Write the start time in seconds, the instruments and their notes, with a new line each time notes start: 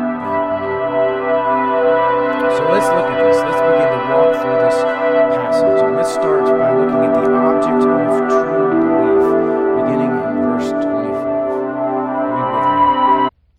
Already playing: analog synth pad D4 G4 E5
0.02 sub bass C2, analog synth pad C3, glass harmonica B5
0.57 analog synth pad B4
0.65 analog synth pad C4
5.24 sub bass E2, analog synth pad E3
5.34 analog synth pad B3
5.51 analog synth pad G4
5.67 handpan G4
8.72 handpan E4
8.98 handpan G4
9.25 handpan A4
10.47 sub bass C2, analog synth pad C3
10.93 analog synth pad C4
11.90 analog synth pad B5
13.07 handpan G4